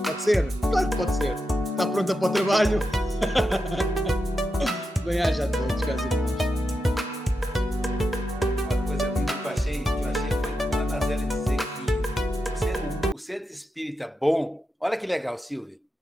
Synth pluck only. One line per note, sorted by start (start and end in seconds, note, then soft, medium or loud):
2.94 3.17 B4 loud
3.39 3.49 A4 medium
3.80 3.93 G4 medium
3.96 4.07 G4 medium
4.09 4.22 B4 medium
4.38 4.51 D5 medium
4.67 5.09 E5 medium
5.25 5.38 D#5 loud
5.54 5.67 B4 medium
5.70 5.80 D5 medium
5.98 6.09 D#5 medium
6.11 6.24 B4 medium
6.40 6.53 D#5 medium
6.85 6.95 B4 medium
7.55 7.79 B4 loud
8.00 8.11 A4 medium
8.42 8.55 G4 medium
8.58 8.68 G4 medium
8.71 8.84 B4 medium
9.00 9.13 D5 medium
9.29 9.71 E5 medium
9.86 9.99 D5 loud
10.15 10.28 A4 medium
10.31 10.41 B4 medium
10.60 10.70 D5 medium
10.72 10.86 A4 medium
11.01 11.15 D5 medium
11.30 11.43 B4 medium
11.88 12.01 A4 medium
12.17 12.40 B4 loud
12.62 12.72 A4 medium
13.03 13.12 G4 medium